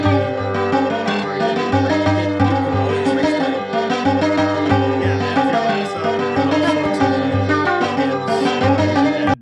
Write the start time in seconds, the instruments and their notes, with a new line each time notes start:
Already playing: tanpura G2 D3 G3
0.03 sitar C4, tabla na, tabla ge
0.21 tanpura G2, sitar G4
0.37 sitar G4, tabla tin, tabla ge
0.54 sitar A#3, tabla na
0.71 tanpura D3, sitar C4, tabla na
0.90 sitar A3
1.06 sitar G3, tabla na
1.19 tanpura G3, sitar G4
1.39 sitar A3, tabla tin
1.56 sitar A#3
1.68 tanpura G3, sitar C4, tabla na, tabla ge
1.89 sitar D4, tabla ge
2.06 sitar D4, tabla na, tabla ge
2.17 tanpura G2
2.23 tabla te
2.40 sitar C4, tabla na, tabla ge
2.44 sitar A#3
2.50 sitar C4
2.64 tanpura D3
2.72 sitar G4, tabla tin, tabla ge
2.89 sitar A#3
3.05 sitar C4, tabla te
3.11 tanpura G3, tabla te
3.23 sitar D4, tabla ke
3.32 tabla te
3.40 sitar C4, tabla na
3.57 tanpura G3, sitar G4
3.73 sitar A3, tabla tin
3.90 sitar A#3
4.05 tanpura G2, sitar C4, tabla na, tabla ge
4.21 sitar D4, tabla te
4.37 sitar D4, tabla na, tabla ge
4.54 tanpura D3, sitar G4, tabla te
4.66 sitar C4 D4
4.71 tabla na, tabla ge
4.87 sitar G4
5.01 tanpura G3, tabla tin, tabla ge
5.20 sitar A#3
5.36 sitar C4, tabla na
5.48 tanpura G3
5.53 sitar A3, tabla na
5.69 sitar G3, tabla na
5.86 sitar G4
5.95 tanpura G2
6.03 sitar A3, tabla tin
6.19 sitar A#3
6.36 sitar C4, tabla na, tabla ge
6.42 tanpura D3
6.51 sitar D4, tabla te
6.63 sitar D4 E4
6.68 tabla te
6.76 tabla te
6.83 sitar G4, tabla ke
6.89 tanpura G3
6.93 tabla te
7.00 sitar C4, tabla na, tabla ge
7.15 sitar G4
7.32 tanpura G3, sitar G4, tabla tin, tabla ge
7.49 sitar D4
7.65 sitar F4, tabla na
7.81 tanpura G2, sitar A#3, tabla na
7.97 sitar C4, tabla na
8.11 sitar G4
8.28 tanpura D3, sitar A3
8.32 tabla tin
8.40 sitar C4
8.45 sitar A#3
8.61 sitar C4, tabla na, tabla ge
8.77 tanpura G3, sitar D4, tabla ge
8.96 sitar D4, tabla na
9.23 tanpura G3
9.27 sitar C4, tabla na, tabla ge